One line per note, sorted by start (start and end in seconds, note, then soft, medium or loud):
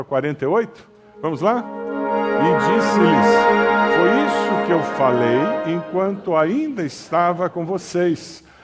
0.47 6.79 G#3 medium
0.85 4.90 A#4 medium
1.09 3.65 C#4 medium
1.94 4.91 F5 medium
3.66 6.80 A#2 medium
3.89 6.79 D#5 medium
4.00 6.80 D#4 medium
4.17 6.79 C5 medium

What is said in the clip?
a 48? Vamos lá? E disse-lhes: Foi isso que eu falei enquanto ainda estava com vocês